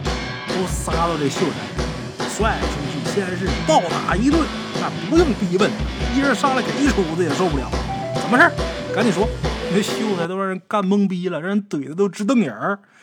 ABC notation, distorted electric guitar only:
X:1
M:4/4
L:1/16
Q:1/4=140
K:Em
V:1 name="Distorted electric guitar" clef=bass
[E,,B,,] [E,,B,,] z2 [A,,E,] [E,,B,,]2 z [E,,B,,E,]4 [G,,D,] [E,,B,,] [E,,B,,] z | z [E,,B,,]2 z3 [E,,B,,] [G,,D,G,]2 [E,,B,,] [E,,B,,] [E,,B,,]2 z [E,,B,,] [E,,B,,] | [A,,E,] [A,,E,] z2 [D,A,] [A,,E,]2 z [A,,E,A,]4 [C,G,] [A,,E,] [A,,E,] z | z [A,,E,]2 z3 [A,,E,] [C,G,] [B,,F,B,]4 [A,,E,A,]2 [D,A,] [C,G,] |
[E,,B,,E,]2 [E,,B,,]2 [E,,B,,E,]2 [E,,B,,]2 [E,,B,,]2 [E,,B,,]2 [E,,B,,E,]2 [E,,B,,]2 | [E,,B,,E,]2 [E,,B,,]2 [E,,B,,E,]2 [E,,B,,]2 [A,,E,A,]2 [A,,E,A,]2 [C,G,C]2 [C,G,]2 |]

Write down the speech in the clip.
都撒到这秀才身上，给拽出去，先是暴打一顿。那不用逼问呐，一人上来给一杵子也受不了啊！怎么事赶紧说。那秀才都让人干懵逼了，让人怼的都直瞪眼儿。